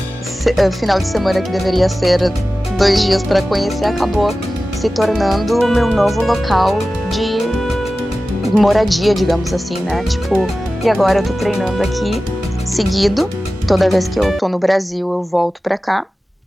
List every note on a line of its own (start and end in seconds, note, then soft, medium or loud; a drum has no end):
0.00 0.36 B1 medium
0.00 0.54 B3 soft
0.00 0.24 D4 medium
0.00 0.25 A4 medium
0.00 0.25 C#5 medium
0.26 0.44 D4 medium
0.26 0.44 A4 soft
0.26 0.44 C#5 medium
0.26 cross-stick medium
0.26 ride soft
0.39 0.53 B1 medium
0.39 kick medium
0.39 ride soft
0.56 0.95 B1 medium
0.56 1.13 F#3 medium
0.56 0.85 D4 medium
0.56 0.85 A4 medium
0.56 0.85 C#5 medium
0.56 kick medium
0.56 cross-stick medium
0.56 ride soft
0.73 cross-stick medium
0.86 1.47 E4 medium
0.86 ride soft
0.98 1.12 F#2 medium
0.98 1.41 D4 medium
0.98 1.41 A4 medium
0.98 1.41 C#5 medium
0.98 kick medium
0.98 cross-stick medium
0.98 ride soft
1.16 1.67 F#2 medium
1.16 1.73 B3 medium
1.16 kick medium
1.16 ride soft
1.32 cross-stick medium
1.45 1.64 D4 medium
1.45 1.79 F#4 loud
1.45 1.64 A4 medium
1.45 1.64 C#5 medium
1.45 ride soft
1.59 kick medium
1.59 cross-stick medium
1.59 ride soft
1.75 2.27 A1 medium
1.75 2.18 F#3 medium
1.75 2.04 D4 medium
1.75 2.65 D4 medium
1.75 2.04 A4 medium
1.75 2.04 C#5 medium
1.75 kick medium
1.75 ride soft
1.91 cross-stick medium
2.05 cross-stick medium
2.05 ride soft
2.19 2.60 F#3 medium
2.19 2.60 B3 medium
2.19 2.60 D4 medium
2.19 kick medium
2.19 ride soft
2.35 2.73 G#1 medium
2.35 2.92 G#2 soft
2.35 kick medium
2.35 cross-stick medium
2.35 ride soft
2.65 3.25 F#4 medium
2.65 cross-stick medium
2.65 ride medium
2.77 2.91 G#1 medium
2.77 3.19 F#3 medium
2.77 3.19 B3 medium
2.77 3.19 D4 medium
2.77 kick medium
2.77 ride soft
2.94 3.33 G#1 medium
2.94 3.51 G#2 medium
2.94 kick medium
2.94 cross-stick medium
2.94 ride medium
3.11 cross-stick medium
3.23 3.51 F#3 medium
3.23 3.52 B3 medium
3.23 3.52 D4 medium
3.23 3.81 D4 medium
3.23 ride medium
3.36 3.50 B1 medium
3.36 kick medium
3.36 cross-stick medium
3.36 ride soft
3.54 4.05 C#2 medium
3.54 4.11 C#3 medium
3.54 3.79 F3 medium
3.54 3.80 B3 medium
3.54 3.80 D4 medium
3.54 kick medium
3.54 ride soft
3.70 cross-stick medium
3.84 4.22 F3 medium
3.84 4.23 B3 medium
3.84 4.23 D4 medium
3.84 4.17 F4 medium
3.84 ride soft
3.97 kick medium
3.97 cross-stick medium
3.97 ride medium
4.14 4.64 F2 medium
4.14 4.71 G#2 medium
4.14 5.03 C#4 medium
4.14 kick medium
4.14 ride soft
4.29 cross-stick medium
4.42 4.61 F3 medium
4.42 4.61 B3 medium
4.42 4.61 D4 medium
4.42 cross-stick medium
4.42 ride medium
4.56 kick medium
4.56 ride medium
4.73 5.11 F#2 medium
4.73 5.30 F#2 medium
4.73 5.13 E3 medium
4.73 5.14 A3 soft
4.73 5.14 C#4 medium
4.73 kick medium
4.73 cross-stick medium
4.73 ride medium
5.02 5.61 E4 medium
5.02 cross-stick medium
5.02 ride soft
5.14 5.28 F#2 medium
5.14 5.57 E3 medium
5.14 5.57 A3 medium
5.14 5.57 C#4 medium
5.14 kick medium
5.14 ride medium
5.31 5.70 F#2 medium
5.31 5.89 C#3 medium
5.31 kick medium
5.31 cross-stick medium
5.31 ride medium
5.47 cross-stick medium
5.61 6.16 E3 medium
5.61 6.17 A3 medium
5.61 6.17 C#4 medium
5.61 6.17 B4 medium
5.61 ride medium
5.73 5.87 C#2 loud
5.73 kick medium
5.73 cross-stick medium
5.73 ride soft
5.91 6.42 C#2 loud
5.91 6.48 F#2 medium
5.91 kick medium
5.91 ride soft
6.07 cross-stick medium
6.20 6.59 E3 medium
6.20 6.59 A3 medium
6.20 6.60 C#4 medium
6.20 6.53 C#5 loud
6.20 ride soft
6.34 kick medium
6.34 cross-stick medium
6.34 ride soft
6.51 7.02 F#2 loud
6.51 7.07 C#3 medium
6.51 7.41 A4 medium
6.51 kick medium
6.51 ride soft
6.67 cross-stick medium
6.80 7.05 E3 medium
6.80 7.06 A3 medium
6.80 7.06 C#4 medium
6.80 cross-stick medium
6.80 ride medium
6.94 kick medium
6.94 ride soft
7.10 7.48 E2 medium
7.10 7.67 E3 soft
7.10 7.38 B3 soft
7.10 7.38 D4 soft
7.10 7.39 G4 medium
7.10 kick medium
7.10 cross-stick medium
7.10 ride soft
7.40 8.29 B4 medium
7.40 cross-stick medium
7.40 ride medium
7.51 7.66 E2 medium
7.51 7.94 B3 medium
7.51 7.94 D4 medium
7.51 7.94 G4 medium
7.51 kick medium
7.51 ride soft
7.70 8.08 E2 medium
7.70 8.26 B2 medium
7.70 kick loud
7.70 cross-stick medium
7.70 ride soft
7.85 cross-stick medium
7.98 8.18 B3 medium
7.98 8.19 D4 medium
7.98 8.19 G4 medium
7.98 ride medium
8.11 8.25 B1 medium
8.11 kick medium
8.11 cross-stick medium
8.11 ride soft
8.28 8.54 A1 medium
8.28 8.86 A2 medium
8.28 8.47 G3 medium
8.28 8.47 C#4 soft
8.28 8.47 F#4 medium
8.28 kick medium
8.28 ride soft
8.44 cross-stick medium
8.57 8.85 A1 medium
8.57 8.86 G3 medium
8.57 8.86 C#4 medium
8.57 8.87 F#4 medium
8.57 ride medium
8.71 kick medium
8.71 cross-stick medium
8.71 ride soft
8.87 9.15 B1 medium
8.87 9.45 E3 medium
8.87 kick medium
8.87 ride soft
9.03 9.14 G3 medium
9.03 9.14 C#4 medium
9.03 9.14 F#4 medium
9.03 cross-stick medium
9.16 9.44 C#2 medium
9.16 9.43 G3 medium
9.16 9.43 C#4 medium
9.16 9.43 F#4 medium
9.16 cross-stick medium
9.16 ride medium
9.30 kick medium
9.30 ride medium
9.46 9.85 D2 medium
9.46 10.04 D3 medium
9.46 9.87 F#3 soft
9.46 9.88 B3 soft
9.46 9.88 E4 medium
9.46 kick medium
9.46 cross-stick medium
9.46 ride medium
9.75 cross-stick medium
9.75 ride medium
9.88 10.03 D2 medium
9.88 10.31 F#3 medium
9.88 10.31 B3 medium
9.88 10.31 E4 medium
9.88 10.09 A#4 medium
9.88 kick medium
9.88 ride medium
10.06 10.45 D2 medium
10.06 10.63 A2 medium
10.06 10.25 B4 medium
10.06 kick medium
10.06 cross-stick medium
10.06 ride medium
10.22 10.38 C#5 medium
10.22 cross-stick medium
10.35 10.91 F#3 medium
10.35 10.91 B3 medium
10.35 10.91 E4 medium
10.35 10.51 A4 medium
10.35 ride medium
10.47 10.62 A1 medium
10.47 10.69 F#4 medium
10.47 kick medium
10.47 cross-stick medium
10.47 ride soft
10.66 11.16 A1 medium
10.66 11.22 D3 medium
10.66 10.84 E4 medium
10.66 kick medium
10.66 ride soft
10.81 10.97 F#4 medium
10.81 cross-stick medium
10.94 11.35 F#3 medium
10.94 11.35 B3 medium
10.94 11.35 E4 medium
10.94 11.11 G4 medium
10.94 ride medium
11.08 11.28 A4 medium
11.08 kick medium
11.08 cross-stick medium
11.08 ride medium
11.25 11.76 A1 medium
11.25 11.82 A2 medium
11.25 12.44 B4 medium
11.25 kick medium
11.25 ride soft
11.40 11.50 F#3 medium
11.40 11.51 B3 medium
11.40 11.51 E4 medium
11.40 cross-stick medium
11.53 11.72 F#3 medium
11.53 11.72 B3 medium
11.53 11.73 E4 medium
11.53 cross-stick medium
11.53 ride soft
11.67 kick medium
11.67 ride medium
11.84 12.22 B1 medium
11.84 12.41 B2 medium
11.84 12.24 A3 soft
11.84 12.25 D#4 soft
11.84 12.25 F#4 medium
11.84 kick medium
11.84 cross-stick medium
11.84 ride soft
12.13 cross-stick medium
12.13 ride soft
12.25 12.39 B1 medium
12.25 12.68 A3 medium
12.25 12.68 D#4 medium
12.25 12.68 F#4 medium
12.25 kick medium
12.25 ride medium
12.43 12.82 B1 medium
12.43 13.00 F#3 medium
12.43 kick medium
12.43 cross-stick medium
12.43 ride medium
12.59 cross-stick medium
12.72 13.28 A3 medium
12.72 13.28 D#4 soft
12.72 13.28 F#4 medium
12.72 ride soft
12.85 12.99 F#2 medium
12.85 kick medium
12.85 cross-stick medium
12.85 ride soft
13.03 13.54 F#2 loud
13.03 13.59 B2 medium
13.03 kick medium
13.03 ride soft
13.18 cross-stick medium
13.31 13.72 A3 medium
13.31 13.72 D#4 medium
13.31 13.73 F#4 medium
13.31 ride medium
13.45 kick medium
13.45 cross-stick medium
13.45 ride medium
13.62 14.13 F#2 medium
13.62 14.19 F#3 medium
13.62 kick medium
13.62 ride medium
13.77 13.88 A3 medium
13.77 13.88 D#4 medium
13.77 13.88 F#4 medium
13.77 cross-stick medium
13.91 14.10 A3 medium
13.91 14.10 D#4 medium
13.91 14.10 F#4 medium
13.91 cross-stick medium
13.91 ride medium
14.05 kick medium
14.05 ride medium
14.22 14.39 E2 medium
14.22 14.39 E3 soft
14.22 14.39 G3 medium
14.22 14.39 D4 medium
14.22 14.39 F#4 medium
14.22 14.39 D5 loud
14.22 kick medium
14.22 cross-stick medium
14.22 ride medium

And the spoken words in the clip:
se, uh, final de semana que deveria ser dois dias para conhecer acabou se tornando o meu novo local de moradia, digamos assim, né? Tipo, e agora eu tô treinando aqui seguido. Toda vez que eu tô no Brasil, eu volto para cá